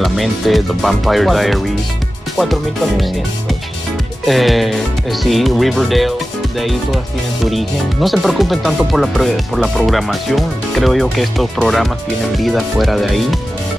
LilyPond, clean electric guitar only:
\new Staff \with { instrumentName = "Clean electric guitar" } { \time 4/4 \key a \major \tempo 4 = 122 a'16 r16 a'16 r16 b'16 a'16 r16 gis'16 e''16 r16 a'16 r16 a''16 gis'16 r16 e'16 | fis'16 r16 fis'16 r16 gis'16 fis'16 r16 e'16 cis''16 r16 fis'16 r16 fis''16 e'16 r16 e'16 | b'16 r16 b'16 r16 cis''16 b'16 r16 a'16 fis''16 r16 b'16 r16 b''16 a'16 r16 a'16 | e'16 r16 e'16 r16 fis'16 e'16 r16 d'16 b'16 r16 e'16 r16 e''16 d'16 r16 d'16 |
a'16 r16 a'16 r16 b'16 a'16 r16 gis'16 e''16 r16 a'16 r16 a''16 gis'16 r16 e'16 | fis'16 r16 fis'16 r16 gis'16 fis'16 r16 e'16 cis''16 r16 fis'16 r16 fis''16 e'16 r16 e'16 | b'16 r16 b'16 r16 cis''16 b'16 r16 a'16 fis''16 r16 b'16 r16 b''16 a'16 r16 a'16 | }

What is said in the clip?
la mente The Vampire Cuatro. Diaries. 4400. Eh, eh, sí, Riverdale, de ahí todas tienen su origen. No se preocupen tanto por la, por la programación. Creo yo que estos programas tienen vida fuera de ahí,